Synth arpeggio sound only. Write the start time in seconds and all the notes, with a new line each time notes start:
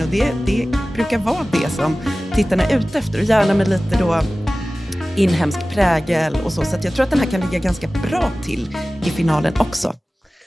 0.20 A#3
0.73 C#4
0.99 D#4
1.53 C#4
1.79 F4
2.06 C#4
2.32 F4
2.58 D#4
3.40 D#4
3.93 A#3
4.47 C#4
5.00 D#4
5.54 F4
5.82 F4
6.34 D#4
6.61 D#4
7.14 B3
7.41 C#4
7.95 C#4
8.21 C#4
8.74 D#4
9.29 F4
9.55 F4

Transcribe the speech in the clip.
Och det, det brukar vara det som tittarna är ute efter, och gärna med lite då inhemsk prägel och så. Så att jag tror att den här kan ligga ganska bra till i finalen också.